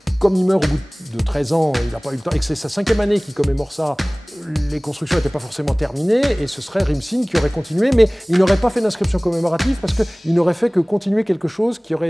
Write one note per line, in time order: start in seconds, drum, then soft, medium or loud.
0.07 kick loud
0.07 closed hi-hat medium
0.07 tambourine medium
0.07 shaker medium
0.21 tambourine medium
0.21 shaker medium
0.35 open hi-hat medium
0.35 tambourine soft
0.35 shaker medium
0.49 shaker medium
0.63 kick loud
0.63 snare loud
0.63 clap loud
0.63 closed hi-hat medium
0.63 tambourine loud
0.63 shaker medium
0.77 shaker medium
0.92 open hi-hat medium
0.92 tambourine soft
0.92 shaker medium
1.05 tambourine soft
1.05 shaker medium
1.19 kick loud
1.19 closed hi-hat medium
1.19 shaker medium
1.33 tambourine medium
1.33 shaker soft
1.47 open hi-hat medium
1.47 shaker medium
1.61 tambourine soft
1.61 shaker medium
1.75 kick loud
1.75 snare medium
1.75 clap loud
1.75 closed hi-hat medium
1.75 tambourine medium
1.75 shaker medium
1.89 shaker medium
2.03 open hi-hat medium
2.03 tambourine medium
2.03 shaker medium
2.17 tambourine soft
2.17 shaker medium
2.31 kick loud
2.31 closed hi-hat medium
2.31 tambourine medium
2.31 shaker medium
2.45 tambourine medium
2.45 shaker medium
2.59 open hi-hat medium
2.59 tambourine soft
2.59 shaker medium
2.74 tambourine soft
2.74 shaker medium
2.87 kick loud
2.87 snare loud
2.87 clap loud
2.87 closed hi-hat medium
2.87 tambourine loud
2.87 shaker medium
3.02 shaker medium
3.15 open hi-hat medium
3.15 tambourine soft
3.15 shaker medium
3.30 tambourine soft
3.30 shaker medium
3.44 kick loud
3.44 closed hi-hat medium
3.44 shaker medium
3.57 tambourine medium
3.57 shaker medium
3.72 open hi-hat medium
3.72 shaker medium
3.86 shaker medium
3.99 kick loud
3.99 snare medium
3.99 clap loud
3.99 closed hi-hat medium
3.99 tambourine medium
3.99 shaker medium
4.14 shaker medium
4.28 open hi-hat medium
4.28 tambourine medium
4.28 shaker medium
4.42 shaker medium
4.56 kick loud
4.56 closed hi-hat medium
4.56 tambourine medium
4.56 shaker medium
4.70 tambourine medium
4.70 shaker medium
4.84 open hi-hat medium
4.84 tambourine soft
4.84 shaker medium
4.98 shaker medium
5.11 kick loud
5.11 snare loud
5.11 clap loud
5.11 closed hi-hat medium
5.11 tambourine loud
5.11 shaker medium
5.26 shaker medium
5.40 open hi-hat medium
5.40 tambourine medium
5.40 shaker medium
5.54 shaker medium
5.68 kick loud
5.68 closed hi-hat medium
5.68 shaker medium
5.82 tambourine medium
5.82 shaker medium
5.96 open hi-hat medium
5.96 shaker medium
6.10 tambourine soft
6.10 shaker medium
6.23 kick loud
6.23 snare medium
6.23 clap loud
6.23 closed hi-hat medium
6.23 tambourine medium
6.23 shaker medium
6.38 shaker medium
6.52 open hi-hat medium
6.52 tambourine medium
6.52 shaker medium
6.66 tambourine soft
6.66 shaker medium
6.80 kick loud
6.80 closed hi-hat medium
6.80 tambourine medium
6.80 shaker medium
6.94 tambourine medium
6.94 shaker medium
7.08 open hi-hat medium
7.08 tambourine soft
7.08 shaker medium
7.22 tambourine soft
7.22 shaker medium
7.35 kick loud
7.35 snare loud
7.35 clap loud
7.35 closed hi-hat medium
7.35 tambourine loud
7.35 shaker medium
7.50 shaker medium
7.64 open hi-hat medium
7.64 tambourine soft
7.64 shaker medium
7.78 tambourine soft
7.78 shaker medium
7.92 kick loud
7.92 closed hi-hat medium
7.92 shaker medium
8.06 tambourine medium
8.06 shaker medium
8.20 open hi-hat medium
8.20 shaker medium
8.34 clap medium
8.34 tambourine soft
8.34 shaker medium
8.48 kick loud
8.48 snare medium
8.48 clap loud
8.48 closed hi-hat medium
8.48 tambourine medium
8.48 shaker medium
8.62 shaker medium
8.76 open hi-hat medium
8.76 tambourine medium
8.76 shaker medium
8.90 tambourine soft
8.90 shaker medium
9.04 kick loud
9.04 closed hi-hat medium
9.04 tambourine medium
9.04 shaker medium
9.18 tambourine medium
9.18 shaker medium
9.32 open hi-hat medium
9.32 tambourine soft
9.32 shaker medium
9.46 tambourine soft
9.46 shaker medium
9.60 kick loud
9.60 snare loud
9.60 clap loud
9.60 closed hi-hat medium
9.60 tambourine medium
9.60 shaker medium
9.74 shaker medium
9.88 kick loud
9.88 crash medium
9.88 tambourine medium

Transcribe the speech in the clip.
comme il meurt au bout de 13 ans, il n'a pas eu le temps, et que c'est sa cinquième année qui commémore ça, les constructions n'étaient pas forcément terminées, et ce serait Rimsin qui aurait continué, mais il n'aurait pas fait d'inscription commémorative parce qu'il n'aurait fait que continuer quelque chose qui aurait